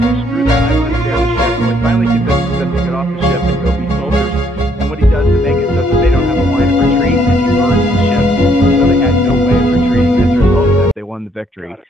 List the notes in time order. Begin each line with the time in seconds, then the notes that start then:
0.01 A#1 B3 A#4 C#5 F5
0.25 C#4
0.46 A#1 A#4 C#5 F5
0.58 taiko
0.68 A#1 D#4 A#4 C#5 F5
0.91 A#1 F4 A#4 C#5 F5
1.11 A#1 A#4 C#5
1.16 F5
1.36 A#1 A#4 C#5 F5
1.59 A#1 A#3 A#4 C#5 F5
1.81 A#1 A#4 C#5
1.86 F5
2.04 A#1 A#4 C#5
2.09 F5
2.26 C#2 F3 G#4 C#5 F5
2.50 C#2 G#4 C#5 F5
2.72 C#2 G#4 C#5
2.77 F5
3.19 C#2 G#4 C#5 F5
3.43 C#2 G#4 C#5 F5
3.64 C#2 G#4 C#5 F5
3.88 C#2 G#4 C#5 F5
4.10 C#2 G#4 C#5
4.15 F5
4.33 C#2 G#4 C#5
4.38 F5
4.56 C#2 G#4 C#5 F5
4.79 C#2 G#4 C#5 F5
5.01 F1 F2 G#4 B4 F5, taiko
5.24 F1 F2 F4
5.47 F1 F2 B3
5.69 F1 F2 F4
5.92 F1 F2 G#4
6.05 taiko
6.14 F1 F2 D#4 F4
6.37 F1 F2 B3 C#4
6.59 F1 F2 F4
6.81 F1 F2 G#4
7.04 F1 F2 B3 F4
7.26 F1 F2 B3
7.47 F1 F2 F4
7.70 F1 F2 G#3 G#4
7.92 F1 F2 F4
8.15 F1 F2 B3
8.37 F1 F2 C#4 F4
8.60 F1 F2 G#4
8.83 F1 F2 F4
9.05 F1 F2 B3
9.27 F1 F2 F4
9.51 F1 F2 G#4
9.73 F1 F2 F4
9.95 F1 F2 B3
10.17 F1 F2 F4
10.40 F#1 F#2 F#4 G#4 A#4 C#5, taiko
10.64 F#1 F#2 C#4
10.85 F#1 F#2 A#3